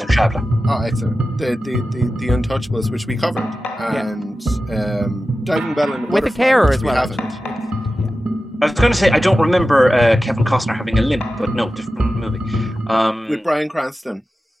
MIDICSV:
0, 0, Header, 1, 3, 480
1, 0, Start_track
1, 0, Tempo, 545951
1, 76, Time_signature, 4, 2, 24, 8
1, 5836, Tempo, 535714
1, 11522, End_track
2, 0, Start_track
2, 0, Title_t, "Taiko and cinematic ensemble drums"
2, 79, Note_on_c, 9, 47, 68
2, 83, Note_on_c, 9, 41, 103
2, 83, Note_on_c, 9, 48, 61
2, 87, Note_on_c, 9, 45, 69
2, 167, Note_off_c, 9, 47, 0
2, 171, Note_off_c, 9, 41, 0
2, 171, Note_off_c, 9, 48, 0
2, 174, Note_off_c, 9, 45, 0
2, 198, Note_on_c, 9, 47, 62
2, 209, Note_on_c, 9, 45, 72
2, 286, Note_off_c, 9, 47, 0
2, 297, Note_off_c, 9, 45, 0
2, 318, Note_on_c, 9, 47, 62
2, 326, Note_on_c, 9, 48, 48
2, 332, Note_on_c, 9, 45, 58
2, 406, Note_off_c, 9, 47, 0
2, 414, Note_off_c, 9, 48, 0
2, 420, Note_off_c, 9, 45, 0
2, 443, Note_on_c, 9, 47, 64
2, 448, Note_on_c, 9, 48, 41
2, 455, Note_on_c, 9, 45, 75
2, 531, Note_off_c, 9, 47, 0
2, 536, Note_off_c, 9, 48, 0
2, 543, Note_off_c, 9, 45, 0
2, 565, Note_on_c, 9, 47, 65
2, 566, Note_on_c, 9, 48, 56
2, 576, Note_on_c, 9, 45, 64
2, 653, Note_off_c, 9, 47, 0
2, 654, Note_off_c, 9, 48, 0
2, 664, Note_off_c, 9, 45, 0
2, 691, Note_on_c, 9, 47, 65
2, 702, Note_on_c, 9, 45, 64
2, 779, Note_off_c, 9, 47, 0
2, 790, Note_off_c, 9, 45, 0
2, 808, Note_on_c, 9, 47, 66
2, 815, Note_on_c, 9, 48, 47
2, 820, Note_on_c, 9, 45, 64
2, 896, Note_off_c, 9, 47, 0
2, 903, Note_off_c, 9, 48, 0
2, 908, Note_off_c, 9, 45, 0
2, 927, Note_on_c, 9, 47, 67
2, 929, Note_on_c, 9, 48, 49
2, 941, Note_on_c, 9, 45, 69
2, 1015, Note_off_c, 9, 47, 0
2, 1017, Note_off_c, 9, 48, 0
2, 1029, Note_off_c, 9, 45, 0
2, 1048, Note_on_c, 9, 47, 97
2, 1052, Note_on_c, 9, 48, 62
2, 1059, Note_on_c, 9, 45, 85
2, 1136, Note_off_c, 9, 47, 0
2, 1140, Note_off_c, 9, 48, 0
2, 1147, Note_off_c, 9, 45, 0
2, 1292, Note_on_c, 9, 48, 46
2, 1380, Note_off_c, 9, 48, 0
2, 1416, Note_on_c, 9, 48, 46
2, 1503, Note_off_c, 9, 48, 0
2, 1530, Note_on_c, 9, 47, 96
2, 1533, Note_on_c, 9, 45, 98
2, 1538, Note_on_c, 9, 48, 58
2, 1618, Note_off_c, 9, 47, 0
2, 1621, Note_off_c, 9, 45, 0
2, 1626, Note_off_c, 9, 48, 0
2, 1768, Note_on_c, 9, 47, 95
2, 1777, Note_on_c, 9, 45, 92
2, 1779, Note_on_c, 9, 48, 50
2, 1856, Note_off_c, 9, 47, 0
2, 1865, Note_off_c, 9, 45, 0
2, 1867, Note_off_c, 9, 48, 0
2, 1896, Note_on_c, 9, 48, 46
2, 1984, Note_off_c, 9, 48, 0
2, 2013, Note_on_c, 9, 41, 89
2, 2015, Note_on_c, 9, 45, 82
2, 2020, Note_on_c, 9, 48, 61
2, 2101, Note_off_c, 9, 41, 0
2, 2103, Note_off_c, 9, 45, 0
2, 2108, Note_off_c, 9, 48, 0
2, 2247, Note_on_c, 9, 45, 49
2, 2259, Note_on_c, 9, 48, 49
2, 2334, Note_off_c, 9, 45, 0
2, 2347, Note_off_c, 9, 48, 0
2, 2370, Note_on_c, 9, 45, 64
2, 2386, Note_on_c, 9, 48, 48
2, 2457, Note_off_c, 9, 45, 0
2, 2474, Note_off_c, 9, 48, 0
2, 2483, Note_on_c, 9, 45, 80
2, 2506, Note_on_c, 9, 48, 54
2, 2571, Note_off_c, 9, 45, 0
2, 2594, Note_off_c, 9, 48, 0
2, 2726, Note_on_c, 9, 45, 80
2, 2745, Note_on_c, 9, 48, 46
2, 2814, Note_off_c, 9, 45, 0
2, 2833, Note_off_c, 9, 48, 0
2, 2859, Note_on_c, 9, 48, 49
2, 2947, Note_off_c, 9, 48, 0
2, 2968, Note_on_c, 9, 37, 59
2, 2977, Note_on_c, 9, 48, 64
2, 3056, Note_off_c, 9, 37, 0
2, 3065, Note_off_c, 9, 48, 0
2, 3207, Note_on_c, 9, 37, 69
2, 3295, Note_off_c, 9, 37, 0
2, 3333, Note_on_c, 9, 48, 45
2, 3421, Note_off_c, 9, 48, 0
2, 3451, Note_on_c, 9, 48, 62
2, 3539, Note_off_c, 9, 48, 0
2, 3687, Note_on_c, 9, 48, 47
2, 3775, Note_off_c, 9, 48, 0
2, 3803, Note_on_c, 9, 48, 42
2, 3891, Note_off_c, 9, 48, 0
2, 3918, Note_on_c, 9, 48, 63
2, 3926, Note_on_c, 9, 47, 86
2, 3928, Note_on_c, 9, 41, 74
2, 4006, Note_off_c, 9, 48, 0
2, 4014, Note_off_c, 9, 47, 0
2, 4015, Note_off_c, 9, 41, 0
2, 4159, Note_on_c, 9, 48, 51
2, 4169, Note_on_c, 9, 47, 59
2, 4247, Note_off_c, 9, 48, 0
2, 4257, Note_off_c, 9, 47, 0
2, 4283, Note_on_c, 9, 48, 43
2, 4292, Note_on_c, 9, 47, 60
2, 4371, Note_off_c, 9, 48, 0
2, 4380, Note_off_c, 9, 47, 0
2, 4408, Note_on_c, 9, 48, 57
2, 4409, Note_on_c, 9, 47, 83
2, 4496, Note_off_c, 9, 48, 0
2, 4497, Note_off_c, 9, 47, 0
2, 4645, Note_on_c, 9, 48, 44
2, 4648, Note_on_c, 9, 47, 82
2, 4733, Note_off_c, 9, 48, 0
2, 4735, Note_off_c, 9, 47, 0
2, 4769, Note_on_c, 9, 48, 48
2, 4857, Note_off_c, 9, 48, 0
2, 4887, Note_on_c, 9, 48, 62
2, 4891, Note_on_c, 9, 37, 68
2, 4975, Note_off_c, 9, 48, 0
2, 4979, Note_off_c, 9, 37, 0
2, 5125, Note_on_c, 9, 37, 68
2, 5128, Note_on_c, 9, 48, 47
2, 5213, Note_off_c, 9, 37, 0
2, 5216, Note_off_c, 9, 48, 0
2, 5246, Note_on_c, 9, 48, 49
2, 5334, Note_off_c, 9, 48, 0
2, 5359, Note_on_c, 9, 48, 59
2, 5447, Note_off_c, 9, 48, 0
2, 5601, Note_on_c, 9, 48, 50
2, 5688, Note_off_c, 9, 48, 0
2, 5728, Note_on_c, 9, 48, 48
2, 5816, Note_off_c, 9, 48, 0
2, 5837, Note_on_c, 9, 41, 99
2, 5838, Note_on_c, 9, 45, 67
2, 5844, Note_on_c, 9, 48, 62
2, 5927, Note_off_c, 9, 41, 0
2, 5928, Note_off_c, 9, 45, 0
2, 5934, Note_off_c, 9, 48, 0
2, 5955, Note_on_c, 9, 45, 62
2, 6045, Note_off_c, 9, 45, 0
2, 6081, Note_on_c, 9, 45, 52
2, 6087, Note_on_c, 9, 48, 53
2, 6170, Note_off_c, 9, 45, 0
2, 6176, Note_off_c, 9, 48, 0
2, 6202, Note_on_c, 9, 45, 71
2, 6207, Note_on_c, 9, 48, 51
2, 6291, Note_off_c, 9, 45, 0
2, 6297, Note_off_c, 9, 48, 0
2, 6327, Note_on_c, 9, 37, 66
2, 6327, Note_on_c, 9, 48, 63
2, 6416, Note_off_c, 9, 48, 0
2, 6417, Note_off_c, 9, 37, 0
2, 6568, Note_on_c, 9, 37, 65
2, 6569, Note_on_c, 9, 48, 46
2, 6657, Note_off_c, 9, 37, 0
2, 6659, Note_off_c, 9, 48, 0
2, 6685, Note_on_c, 9, 48, 59
2, 6775, Note_off_c, 9, 48, 0
2, 6804, Note_on_c, 9, 48, 60
2, 6812, Note_on_c, 9, 45, 61
2, 6894, Note_off_c, 9, 48, 0
2, 6901, Note_off_c, 9, 45, 0
2, 6926, Note_on_c, 9, 45, 69
2, 7015, Note_off_c, 9, 45, 0
2, 7043, Note_on_c, 9, 45, 92
2, 7049, Note_on_c, 9, 48, 52
2, 7132, Note_off_c, 9, 45, 0
2, 7138, Note_off_c, 9, 48, 0
2, 7167, Note_on_c, 9, 48, 49
2, 7257, Note_off_c, 9, 48, 0
2, 7285, Note_on_c, 9, 48, 65
2, 7375, Note_off_c, 9, 48, 0
2, 7539, Note_on_c, 9, 48, 52
2, 7629, Note_off_c, 9, 48, 0
2, 7655, Note_on_c, 9, 48, 53
2, 7744, Note_off_c, 9, 48, 0
2, 7762, Note_on_c, 9, 41, 93
2, 7765, Note_on_c, 9, 47, 101
2, 7766, Note_on_c, 9, 45, 95
2, 7773, Note_on_c, 9, 48, 67
2, 7852, Note_off_c, 9, 41, 0
2, 7855, Note_off_c, 9, 47, 0
2, 7856, Note_off_c, 9, 45, 0
2, 7862, Note_off_c, 9, 48, 0
2, 8001, Note_on_c, 9, 45, 81
2, 8005, Note_on_c, 9, 47, 90
2, 8017, Note_on_c, 9, 48, 58
2, 8090, Note_off_c, 9, 45, 0
2, 8095, Note_off_c, 9, 47, 0
2, 8107, Note_off_c, 9, 48, 0
2, 8139, Note_on_c, 9, 48, 54
2, 8229, Note_off_c, 9, 48, 0
2, 8240, Note_on_c, 9, 45, 96
2, 8241, Note_on_c, 9, 47, 95
2, 8252, Note_on_c, 9, 48, 63
2, 8330, Note_off_c, 9, 45, 0
2, 8330, Note_off_c, 9, 47, 0
2, 8341, Note_off_c, 9, 48, 0
2, 8483, Note_on_c, 9, 45, 100
2, 8483, Note_on_c, 9, 47, 92
2, 8493, Note_on_c, 9, 48, 49
2, 8572, Note_off_c, 9, 47, 0
2, 8573, Note_off_c, 9, 45, 0
2, 8583, Note_off_c, 9, 48, 0
2, 8612, Note_on_c, 9, 48, 57
2, 8701, Note_off_c, 9, 48, 0
2, 8725, Note_on_c, 9, 47, 69
2, 8729, Note_on_c, 9, 48, 71
2, 8735, Note_on_c, 9, 45, 64
2, 8815, Note_off_c, 9, 47, 0
2, 8818, Note_off_c, 9, 48, 0
2, 8825, Note_off_c, 9, 45, 0
2, 8849, Note_on_c, 9, 47, 57
2, 8851, Note_on_c, 9, 45, 70
2, 8938, Note_off_c, 9, 47, 0
2, 8941, Note_off_c, 9, 45, 0
2, 8968, Note_on_c, 9, 45, 74
2, 8975, Note_on_c, 9, 47, 65
2, 9058, Note_off_c, 9, 45, 0
2, 9065, Note_off_c, 9, 47, 0
2, 9084, Note_on_c, 9, 48, 59
2, 9173, Note_off_c, 9, 48, 0
2, 9203, Note_on_c, 9, 48, 72
2, 9207, Note_on_c, 9, 45, 108
2, 9216, Note_on_c, 9, 47, 108
2, 9293, Note_off_c, 9, 48, 0
2, 9297, Note_off_c, 9, 45, 0
2, 9305, Note_off_c, 9, 47, 0
2, 9440, Note_on_c, 9, 48, 63
2, 9530, Note_off_c, 9, 48, 0
2, 9565, Note_on_c, 9, 48, 56
2, 9654, Note_off_c, 9, 48, 0
2, 9681, Note_on_c, 9, 41, 93
2, 9686, Note_on_c, 9, 48, 55
2, 9693, Note_on_c, 9, 45, 93
2, 9771, Note_off_c, 9, 41, 0
2, 9775, Note_off_c, 9, 48, 0
2, 9782, Note_off_c, 9, 45, 0
2, 9929, Note_on_c, 9, 48, 52
2, 9934, Note_on_c, 9, 37, 62
2, 10018, Note_off_c, 9, 48, 0
2, 10024, Note_off_c, 9, 37, 0
2, 10050, Note_on_c, 9, 48, 48
2, 10140, Note_off_c, 9, 48, 0
2, 10167, Note_on_c, 9, 48, 57
2, 10169, Note_on_c, 9, 45, 90
2, 10257, Note_off_c, 9, 48, 0
2, 10258, Note_off_c, 9, 45, 0
2, 10403, Note_on_c, 9, 48, 46
2, 10493, Note_off_c, 9, 48, 0
2, 10531, Note_on_c, 9, 48, 53
2, 10621, Note_off_c, 9, 48, 0
2, 10638, Note_on_c, 9, 41, 87
2, 10644, Note_on_c, 9, 48, 61
2, 10651, Note_on_c, 9, 45, 61
2, 10727, Note_off_c, 9, 41, 0
2, 10734, Note_off_c, 9, 48, 0
2, 10740, Note_off_c, 9, 45, 0
2, 10771, Note_on_c, 9, 45, 70
2, 10861, Note_off_c, 9, 45, 0
2, 10878, Note_on_c, 9, 48, 50
2, 10894, Note_on_c, 9, 45, 64
2, 10967, Note_off_c, 9, 48, 0
2, 10984, Note_off_c, 9, 45, 0
2, 11004, Note_on_c, 9, 48, 43
2, 11012, Note_on_c, 9, 45, 69
2, 11094, Note_off_c, 9, 48, 0
2, 11101, Note_off_c, 9, 45, 0
2, 11116, Note_on_c, 9, 48, 54
2, 11123, Note_on_c, 9, 45, 108
2, 11206, Note_off_c, 9, 48, 0
2, 11213, Note_off_c, 9, 45, 0
2, 11352, Note_on_c, 9, 48, 44
2, 11442, Note_off_c, 9, 48, 0
2, 11471, Note_on_c, 9, 48, 43
2, 11522, Note_off_c, 9, 48, 0
2, 11522, End_track
3, 0, Start_track
3, 0, Title_t, "Drums"
3, 86, Note_on_c, 9, 76, 46
3, 174, Note_off_c, 9, 76, 0
3, 329, Note_on_c, 9, 76, 36
3, 417, Note_off_c, 9, 76, 0
3, 450, Note_on_c, 9, 76, 34
3, 538, Note_off_c, 9, 76, 0
3, 567, Note_on_c, 9, 76, 43
3, 655, Note_off_c, 9, 76, 0
3, 812, Note_on_c, 9, 76, 35
3, 900, Note_off_c, 9, 76, 0
3, 935, Note_on_c, 9, 76, 34
3, 1023, Note_off_c, 9, 76, 0
3, 1056, Note_on_c, 9, 76, 50
3, 1144, Note_off_c, 9, 76, 0
3, 1296, Note_on_c, 9, 76, 33
3, 1384, Note_off_c, 9, 76, 0
3, 1420, Note_on_c, 9, 76, 39
3, 1508, Note_off_c, 9, 76, 0
3, 1538, Note_on_c, 9, 76, 53
3, 1626, Note_off_c, 9, 76, 0
3, 1777, Note_on_c, 9, 76, 38
3, 1865, Note_off_c, 9, 76, 0
3, 1896, Note_on_c, 9, 76, 41
3, 1984, Note_off_c, 9, 76, 0
3, 2017, Note_on_c, 9, 76, 39
3, 2105, Note_off_c, 9, 76, 0
3, 2496, Note_on_c, 9, 76, 34
3, 2584, Note_off_c, 9, 76, 0
3, 2975, Note_on_c, 9, 76, 48
3, 3063, Note_off_c, 9, 76, 0
3, 3457, Note_on_c, 9, 76, 35
3, 3545, Note_off_c, 9, 76, 0
3, 3930, Note_on_c, 9, 76, 49
3, 4018, Note_off_c, 9, 76, 0
3, 4411, Note_on_c, 9, 76, 37
3, 4499, Note_off_c, 9, 76, 0
3, 4886, Note_on_c, 9, 76, 53
3, 4974, Note_off_c, 9, 76, 0
3, 5362, Note_on_c, 9, 76, 35
3, 5450, Note_off_c, 9, 76, 0
3, 5835, Note_on_c, 9, 76, 46
3, 5924, Note_off_c, 9, 76, 0
3, 6326, Note_on_c, 9, 76, 34
3, 6416, Note_off_c, 9, 76, 0
3, 6805, Note_on_c, 9, 76, 50
3, 6894, Note_off_c, 9, 76, 0
3, 7290, Note_on_c, 9, 76, 39
3, 7380, Note_off_c, 9, 76, 0
3, 7776, Note_on_c, 9, 76, 54
3, 7865, Note_off_c, 9, 76, 0
3, 8256, Note_on_c, 9, 76, 39
3, 8346, Note_off_c, 9, 76, 0
3, 8736, Note_on_c, 9, 76, 58
3, 8826, Note_off_c, 9, 76, 0
3, 9216, Note_on_c, 9, 76, 37
3, 9306, Note_off_c, 9, 76, 0
3, 9691, Note_on_c, 9, 76, 53
3, 9781, Note_off_c, 9, 76, 0
3, 9930, Note_on_c, 9, 76, 47
3, 10020, Note_off_c, 9, 76, 0
3, 10046, Note_on_c, 9, 76, 38
3, 10135, Note_off_c, 9, 76, 0
3, 10164, Note_on_c, 9, 76, 58
3, 10254, Note_off_c, 9, 76, 0
3, 10405, Note_on_c, 9, 76, 44
3, 10495, Note_off_c, 9, 76, 0
3, 10524, Note_on_c, 9, 76, 38
3, 10613, Note_off_c, 9, 76, 0
3, 10643, Note_on_c, 9, 76, 60
3, 10732, Note_off_c, 9, 76, 0
3, 10883, Note_on_c, 9, 76, 39
3, 10972, Note_off_c, 9, 76, 0
3, 11001, Note_on_c, 9, 76, 49
3, 11091, Note_off_c, 9, 76, 0
3, 11123, Note_on_c, 9, 76, 56
3, 11212, Note_off_c, 9, 76, 0
3, 11360, Note_on_c, 9, 76, 42
3, 11450, Note_off_c, 9, 76, 0
3, 11481, Note_on_c, 9, 76, 46
3, 11522, Note_off_c, 9, 76, 0
3, 11522, End_track
0, 0, End_of_file